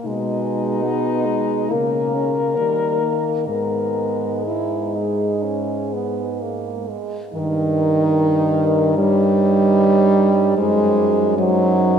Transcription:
0.05 B2 G#3 D#4
0.83 B3
1.25 G#3
1.70 C#3 A#3 A#4
2.14 C#4
2.57 D#3 G3 A#3
3.02 A#3
3.47 G#2 G#3 B3 A#4
4.45 E4 G#4
4.96 D#4
5.44 C#4
5.93 B3
6.41 A#3
6.90 G#3
7.33 G2 D#3 D#4 A#4
8.98 G3 D#4 C#5
10.57 F#2 G#3 D#4 C5
11.38 F#3 D#4 C5

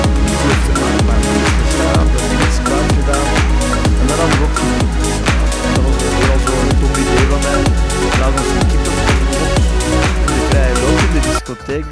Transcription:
0.04 C#2 E3 G#3 C#4 D#4 G#4, kick, closed hi-hat, ride, shaker
0.16 closed hi-hat
0.28 open hi-hat, ride, shaker
0.40 C#2 E3 G#3 C#4 D#4 B4, closed hi-hat, shaker
0.51 kick, clap, closed hi-hat, ride, shaker
0.63 closed hi-hat
0.75 C#2 E3 G#3 C#4 D#4 F#4, open hi-hat, ride, high woodblock, shaker
0.87 closed hi-hat, shaker
0.99 C#2 E3 G#3 C#4 D#4 G#4, kick, closed hi-hat, ride, shaker
1.11 closed hi-hat
1.23 open hi-hat, ride, shaker
1.35 C#2 E3 G#3 C#4 D#4 G#4, closed hi-hat, shaker
1.47 kick, clap, closed hi-hat, ride, shaker
1.59 C#2 E3 G#3 C#4 D#4 C#5, closed hi-hat
1.71 open hi-hat, ride, shaker
1.83 closed hi-hat, shaker
1.94 G#1 B3 D#4, kick, closed hi-hat, ride, shaker
2.06 closed hi-hat
2.18 open hi-hat, ride, shaker
2.30 G#1 B3 D#4 B4, closed hi-hat, shaker
2.42 kick, clap, closed hi-hat, ride, shaker
2.54 closed hi-hat
2.66 G#1 B3 D#4 F#4, open hi-hat, ride, high woodblock, shaker
2.78 closed hi-hat, shaker
2.90 G#1 B3 D#4 G#4, kick, closed hi-hat, ride, shaker
3.02 closed hi-hat
3.13 open hi-hat, ride, high woodblock, shaker
3.25 G#1 B3 D#4 G#4, shaker
3.37 kick, clap, closed hi-hat, ride, shaker
3.49 G#1 B3 D#4 C#5, closed hi-hat
3.61 open hi-hat, ride, shaker
3.73 closed hi-hat, high woodblock, shaker
3.85 G#1 B3 D#4 G#4, kick, closed hi-hat, ride, shaker
3.97 closed hi-hat
4.09 open hi-hat, ride, shaker
4.21 G#1 B3 D#4 B4, closed hi-hat, shaker
4.32 kick, clap, closed hi-hat, ride, shaker
4.45 closed hi-hat
4.56 G#1 B3 D#4 F#4, open hi-hat, ride, high woodblock, shaker
4.68 closed hi-hat, shaker
4.80 G#1 B3 D#4 G#4, kick, closed hi-hat, ride, shaker
4.92 closed hi-hat
5.04 open hi-hat, ride, shaker
5.16 closed hi-hat, shaker
5.28 G#1 B3 D#4 C#5, kick, clap, closed hi-hat, ride, shaker
5.40 closed hi-hat
5.52 open hi-hat, ride, shaker
5.64 G#1 B3 D#4 C#5, closed hi-hat, shaker
5.75 F#1 C#4 F#4 A4, kick, closed hi-hat, ride, shaker
5.87 closed hi-hat
5.99 open hi-hat, ride, shaker
6.11 F#1 C#4 F#4 B4, closed hi-hat, shaker
6.23 kick, clap, closed hi-hat, ride, shaker
6.35 closed hi-hat
6.47 F#1 C#4 F#4 G#4, open hi-hat, ride, high woodblock, shaker
6.59 closed hi-hat, shaker
6.71 F#1 C#4 F#4 A4, kick, closed hi-hat, ride, shaker
6.83 closed hi-hat
6.95 open hi-hat, ride, high woodblock, shaker
7.06 F#1 C#4 F#4 A4, closed hi-hat, shaker
7.18 kick, clap, closed hi-hat, ride, shaker
7.30 F#1 C#4 F#4 C#5, closed hi-hat
7.42 open hi-hat, ride, shaker
7.54 closed hi-hat, high woodblock, shaker
7.66 F#1 C#4 F#4 A4, kick, closed hi-hat, ride, shaker
7.78 closed hi-hat
7.90 open hi-hat, ride, shaker
8.02 F#1 C#4 F#4 B4, closed hi-hat, shaker
8.13 kick, clap, closed hi-hat, ride, shaker
8.26 closed hi-hat
8.37 F#1 C#4 F#4 G#4, open hi-hat, ride, high woodblock, shaker
8.49 closed hi-hat, shaker
8.61 F#1 C#4 F#4 A4, kick, closed hi-hat, ride, shaker
8.73 closed hi-hat
8.85 open hi-hat, ride, shaker
8.97 F#1 C#4 F#4 A4, closed hi-hat, shaker
9.09 kick, clap, closed hi-hat, ride, shaker
9.21 F#1 C#4 F#4 C#5, closed hi-hat
9.33 open hi-hat, ride, shaker
9.45 closed hi-hat, shaker
9.56 B1 D#4 F#4 B4, kick, closed hi-hat, ride, shaker
9.68 closed hi-hat
9.80 open hi-hat, ride, shaker
9.92 B1 D#4 F#4 C#5, closed hi-hat, shaker
10.04 kick, clap, closed hi-hat, ride, shaker
10.16 closed hi-hat
10.28 B1 D#4 F#4 A4, open hi-hat, ride, high woodblock, shaker
10.40 closed hi-hat, shaker
10.52 B1 D#4 F#4 B4, kick, closed hi-hat, ride, shaker
10.64 closed hi-hat
10.76 open hi-hat, ride, high woodblock, shaker
10.87 B1 D#4 F#4 B4, closed hi-hat, shaker
10.99 kick, clap, closed hi-hat, ride, shaker
11.11 B1 D#4 F#4 D#5, closed hi-hat
11.23 open hi-hat, ride, shaker
11.35 closed hi-hat, high woodblock

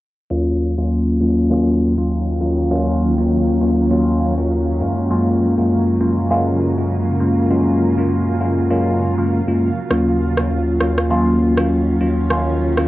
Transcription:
0.30 D#2 D#3 F#3 A#3 C#4 F4
0.78 D#2 F#3 A#3 C#4 F4
1.20 D#2 F#3 A#3 C#4 F4
1.50 D#2 F#3 A#3 C#4 F4
1.98 D#2 F#3 A#3 C#4 F4
2.40 D#2 F#3 A#3 C#4 F4
2.70 D#2 F#3 A#3 C#4 F4
3.18 D#2 F#3 A#3 C#4 F4
3.60 D#2 F#3 A#3 C#4 F4
3.90 D#2 F#3 A#3 C#4 F4
4.38 D#2 F#3 A#3 C#4 F4
4.80 F#2 C#3 G#3 A#3 C#4 F4
5.10 F#2 G#3 A#3 C#4 F4
5.58 F#2 G#3 A#3 C#4 F4
6.00 F#2 G#3 A#3 C#4 F4
6.30 F#2 G#3 A#3 C#4 F4
6.78 F#2 G#3 A#3 C#4 F4
7.20 F#2 G#3 A#3 C#4 F4
7.50 F#2 G#3 A#3 C#4 F4
7.98 F#2 G#3 A#3 C#4 F4
8.40 F#2 G#3 A#3 C#4 F4
8.70 F#2 G#3 A#3 C#4 F4
9.18 F#2 G#3 A#3 C#4 F4
9.48 F#2 G#3 A#3 C#4 F4
9.90 D#2 D#3 F#3 A#3 C#4 F4, cross-stick
10.37 D#2 F#3 A#3 C#4 F4, cross-stick
10.80 D#2 F#3 A#3 C#4 F4, cross-stick
10.98 cross-stick
11.10 D#2 F#3 A#3 C#4 F4
11.57 D#2 F#3 A#3 C#4 F4, cross-stick
12.00 D#2 F#3 A#3 C#4 F4
12.30 D#2 F#3 A#3 C#4 F4, cross-stick
12.77 D#2 F#3 A#3 C#4 F4, cross-stick

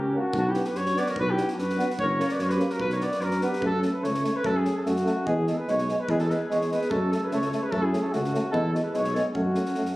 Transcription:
Already playing: C#2 C#4 G4
0.12 A#3 C#4
0.17 D4 F#4
0.33 B1, kick
0.37 D4 F#4
0.48 E4 G4
0.53 B3 D4, snare
0.65 G4 B4, snare
0.74 F#2 C#5, snare
0.79 F#4
0.86 snare
0.93 B3 D4, snare
0.98 B4 D5
1.07 A#4 C#5, snare
1.15 B1, kick
1.20 F#4 B4
1.30 E4 G4
1.35 B3 D4, snare
1.48 F#4, snare
1.53 F#2 D4
1.58 B4, snare
1.63 F#4
1.70 snare
1.77 B3 D4, snare
1.91 snare
1.99 F#1 A#4 C#5, kick
2.18 A#3 C#4 C#5, snare
2.23 A#4
2.29 B4 D5, snare
2.39 F#2 A#4 C#5, snare
2.49 G4 B4, snare
2.58 A#3 C#4, snare
2.70 F#4 A#4, snare
2.80 B1 B4, kick
2.84 F#4
2.90 C#5, snare
2.95 A#4
2.99 B3 D4 D5, snare
3.05 B4
3.12 snare
3.20 F#2 A#4, snare
3.26 F#4
3.31 snare
3.41 B3 D4 B4, snare
3.46 G4
3.53 snare
3.61 F#2 A3 C#4, kick
3.66 A4
3.82 A3 C#4 A4, snare
3.92 B4
4.02 C#2 A3 C#4 C#5, snare
4.15 snare
4.23 A3 C#4 C#5, snare
4.36 B4
4.43 F#2 A3 C#4 A4, kick
4.56 G#4
4.64 A3 C#4, snare
4.77 A4
4.85 F#2 A3 C#4 F#4, snare
4.96 snare
5.05 A3 C#4, snare
5.26 E2 G#3 B3 G#4, kick
5.46 G#3 B3 A4, snare
5.57 B4
5.67 B1 G#3 B3 C#5, snare
5.78 snare
5.88 G#3 B3 C#5, snare
6.00 B4
6.08 E2 G#3 B3 E4 G#4, kick
6.18 F#4 A4, snare
6.27 G#3 B3 G#4 B4, snare
6.46 E2 G#3 G#4
6.51 B3 C#5, snare
6.62 snare
6.70 G#3 B3 G#4 B4, snare
6.82 snare
6.90 F#2 A3 C#4 F#4 A4, kick
7.10 A3 C#4 F#4 A4, snare
7.20 G#4
7.24 B4
7.30 C#2 A3 C#4 A4 C#5, snare
7.42 snare
7.51 A3 C#4 A4 C#5, snare
7.62 G#4 B4
7.71 F#2 A3 C#4 F#4 A4, kick
7.82 E4 G#4
7.93 A3 C#4, snare
8.01 F#4 A4
8.12 C#2 A3 C#4 F#4, snare
8.25 snare
8.32 A3 C#4, snare
8.52 E2 G#3 B3 E4 A4, kick
8.72 G#3 B3 F#4 A4, snare
8.83 G#4 B4
8.92 B1 G#3 B3 G#4, snare
8.96 C#5
9.04 snare
9.13 G#3 B3 A4 C#5, snare
9.33 F#2 A3 C#4 F#4, kick
9.55 A3 C#4, snare
9.66 snare
9.75 F#2 A3 C#4, snare
9.86 snare

